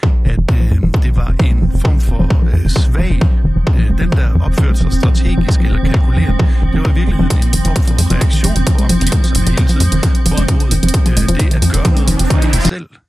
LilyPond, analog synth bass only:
\new Staff \with { instrumentName = "Analog synth bass" } { \clef bass \time 4/4 \key f \minor \tempo 4 = 132 r8 f,,16 f,,16 r8 f,16 f,,16 r8 f,,16 f,,16 r8 f,,16 f,,16 | r8 f,,16 f,,16 r8 f,16 f,,16 r8 f,,16 f,,16 r8 f,,16 f,,16 | r8 f,,16 f,,16 r8 f,16 f,,16 r8 f,,16 f,,16 r8 f,,16 f,,16 | r8 f,,16 f,,16 r8 f,16 f,,16 r8 f,,16 f,,16 r8 f,,16 f,,16 |
r8 f,,16 f,,16 r8 f,16 f,,16 r8 f,,16 f,,16 r8 f,,16 f,,16 | r8 f,,16 f,,16 r8 f,16 f,,16 r8 f,,16 f,,16 r8 f,,16 f,,16 | r8 f,,16 f,,16 r8 f,16 f,,16 r8 f,,16 f,,16 r8 f,,16 f,,16 | }